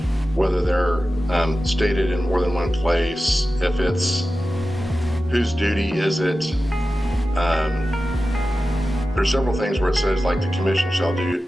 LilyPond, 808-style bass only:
\new Staff \with { instrumentName = "808-style bass" } { \clef bass \time 4/4 \key gis \minor \tempo 4 = 148 gis,,4. gis,,2~ gis,,8 | gis,,2~ gis,,8 gis,,4 r8 | fis,,4. fis,2~ fis,8 | dis,2~ dis,8 dis4. |
gis,,4. gis,,2~ gis,,8 | gis,,2~ gis,,8 gis,,4 r8 | fis,,4. fis,2~ fis,8 | }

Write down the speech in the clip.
whether they're um, stated in more than one place, if it's whose duty is it. Um, there's several things where it says like the commission shall do,